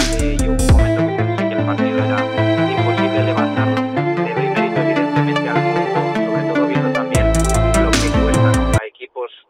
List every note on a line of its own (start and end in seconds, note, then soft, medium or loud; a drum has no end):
0.00 0.18 D1 loud
0.00 0.17 E4 medium
0.06 closed hi-hat medium
0.13 closed hi-hat medium
0.19 0.38 D1 loud
0.19 0.38 D4 medium
0.19 closed hi-hat medium
0.39 0.58 D1 loud
0.39 0.76 C4 medium
0.39 closed hi-hat medium
0.59 0.78 D1 loud
0.59 open hi-hat medium
0.69 kick loud
0.79 1.17 A2 medium
0.79 1.07 E4 loud
0.79 3.94 E4 medium
0.79 8.78 A4 medium
0.79 3.94 C5 medium
0.79 3.94 G5 loud
0.99 1.98 E3 medium
1.08 1.18 G4 medium
1.18 1.57 A2 medium
1.18 1.37 F4 medium
1.38 2.38 G3 loud
1.38 1.57 E4 medium
1.58 1.97 A2 medium
1.58 1.77 D4 medium
1.78 2.77 A3 medium
1.78 2.34 C4 medium
1.98 2.36 A2 medium
2.18 3.17 C4 medium
2.37 2.76 A2 medium
2.37 2.66 E4 loud
2.58 3.57 E3 medium
2.68 2.77 G4 medium
2.77 3.16 A2 medium
2.77 2.96 F4 medium
2.97 3.97 G3 loud
2.97 3.35 E4 medium
3.18 3.56 A2 medium
3.37 3.97 A3 medium
3.37 3.56 D4 medium
3.56 3.97 A2 medium
3.56 3.94 C4 medium
3.77 3.97 C4 medium
3.96 4.36 D3 medium
3.96 7.11 F3 medium
3.96 4.25 F4 loud
3.96 7.11 D5 medium
3.96 7.11 A5 loud
4.17 5.16 F3 medium
4.26 4.36 A4 medium
4.36 4.75 D3 medium
4.36 4.55 G4 medium
4.56 5.56 A3 loud
4.56 4.75 F4 medium
4.76 5.15 D3 medium
4.76 4.95 E4 medium
4.96 5.95 D4 medium
4.96 5.52 D4 medium
5.16 5.55 D3 loud
5.36 6.35 D5 medium
5.55 5.94 D3 medium
5.55 5.84 F4 loud
5.76 6.75 F3 medium
5.86 5.95 G4 medium
5.96 6.34 D3 medium
5.96 6.14 F4 medium
6.15 7.15 A3 loud
6.15 6.53 E4 medium
6.35 6.74 D3 medium
6.55 6.74 D4 medium
6.55 7.15 D4 medium
6.75 7.15 D3 loud
6.75 7.12 C4 medium
6.95 7.15 D5 medium
7.15 8.10 A1 loud
7.15 7.53 A2 medium
7.15 7.43 E4 loud
7.15 8.78 E4 medium
7.15 8.78 C5 medium
7.15 7.90 E5 loud
7.15 8.78 G5 medium
7.15 closed hi-hat medium
7.35 8.34 E3 medium
7.35 closed hi-hat medium
7.39 closed hi-hat medium
7.44 7.54 G4 medium
7.44 closed hi-hat medium
7.49 closed hi-hat medium
7.54 7.93 A2 medium
7.54 7.73 F4 medium
7.54 closed hi-hat medium
7.74 8.73 G3 loud
7.74 7.93 E4 medium
7.74 closed hi-hat medium
7.94 8.33 A2 medium
7.94 8.13 D4 medium
7.94 8.31 D5 medium
7.94 finger snap loud
7.94 snare loud
7.94 closed hi-hat medium
8.01 closed hi-hat medium
8.07 closed hi-hat soft
8.14 8.33 A1 loud
8.14 8.78 A3 medium
8.14 8.70 C4 medium
8.34 8.72 A2 medium
8.34 8.53 A2 loud
8.34 8.53 C5 medium
8.34 closed hi-hat medium
8.54 8.73 A1 loud
8.54 8.78 C4 medium
8.54 8.73 D5 medium
8.54 closed hi-hat medium
8.73 8.78 A1 loud
8.73 8.78 A2 medium
8.73 8.78 E4 loud
8.73 8.78 C5 loud
8.73 closed hi-hat medium